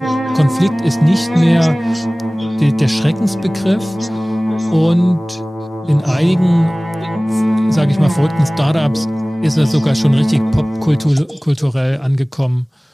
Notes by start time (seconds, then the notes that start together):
Already playing: A2 C4
0.70 A#3
1.28 B3
1.44 A#3
1.61 B3
1.76 A#3
2.33 A3
3.15 G3
3.96 A3
4.01 A#3
4.08 A3
5.96 D3
6.35 E3
7.16 A3
7.75 G3
7.97 E3
8.78 A3